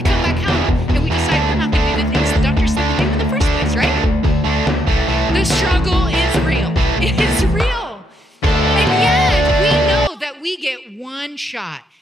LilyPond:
<<
  \new Staff \with { instrumentName = "Lead electric guitar" } { \time 4/4 \key d \mixolydian \tempo 4 = 143 r1 | r1 | r1 | r1 |
r1 | a'4 fis''4 d''4 d''4 | }
  \new Staff \with { instrumentName = "Distorted electric guitar" } { \time 4/4 \key d \mixolydian r1 | r1 | r1 | r1 |
r1 | <d a d'>8 <d a d'>8 <d a d'>8 <d a d'>8 <d a d'>8 <d a d'>8 <d a d'>8 <d a d'>8 | }
  \new Staff \with { instrumentName = "Distorted electric guitar" } { \clef bass \time 4/4 \key d \mixolydian <e, b, e>8 <e, b,>8 <e, b, e>8 <e, b,>8 <e, b,>8 <e, b, e>8 <d a d'>8 <d a>8 | <d a d'>8 <d a>8 <d a d'>8 <d a>8 <d a>8 <d a d'>8 <d a>8 <d a>8 | <d a d'>8 <d a>8 <d a d'>8 <d a>8 <d a>8 <d a d'>8 <d a>8 <a, e a>8 | <a, e a>8 <a, e>8 <a, e a>8 <a, e>8 <a, e>8 <a, e a>8 <a, e>8 <a, e>8 |
<a, e a>8 <a, e>8 <a, e a>8 <a, e>8 r2 | <d a d'>2~ <d a d'>8 <d a d'>8 <d a d'>4 | }
  \new Staff \with { instrumentName = "Overdriven electric guitar" } { \clef bass \time 4/4 \key d \mixolydian <e, b, e>8 <e, b,>8 <e, b, e>8 <e, b,>8 <e, b,>8 <e, b, e>8 <d a d'>8 <d a>8 | <d a d'>8 <d a>8 <d a d'>8 <d a>8 <d a>8 <d a d'>8 <d a>8 <d a>8 | <d a d'>8 <d a>8 <d a d'>8 <d a>8 <d a>8 <d a d'>8 <d a>8 <a, e a>8 | <a, e a>8 <a, e>8 <a, e a>8 <a, e>8 <a, e>8 <a, e a>8 <a, e>8 <a, e>8 |
<a, e a>8 <a, e>8 <a, e a>8 <a, e>8 r2 | <d a d'>2~ <d a d'>8 <d a d'>8 <d a d'>4 | }
  \new Staff \with { instrumentName = "Picked electric bass" } { \clef bass \time 4/4 \key d \mixolydian e,,8 e,,8 e,,8 e,,8 e,,8 e,8 d,4 | d,8 d,8 d,8 d,8 d,8 d,8 d,4 | d,8 d,8 d,8 d,8 d,8 d,8 d,8 c,8 | c,8 c,8 c,8 c,8 c,8 c,8 c,4 |
c,8 c,8 c,8 c,8 r2 | d,4 a,8 d,8 d,8 d8 d,8 b,,8 | }
  \new DrumStaff \with { instrumentName = "Drums" } \drummode { \time 4/4 <hho bd>8 sn8 <hho sn>16 sn16 bd8 <hho bd>4 <hho sn>4 | <hho bd>8 sn8 <hho sn>16 sn16 bd8 <hho bd>4 <hho sn>4 | <hho bd>8 sn8 <hho sn>16 sn16 bd8 <hho bd>4 <hho sn>8 bd8 | hho8 sn8 <hho sn>16 sn16 bd8 <hho bd>4 <hho sn>4 |
<hho bd>4 <hho sn>16 sn16 bd8 <hc bd>4 r4 | <cymc hho bd>4 <hho sn>16 sn8. <hho bd>8 bd8 <hho sn>16 sn8. | }
>>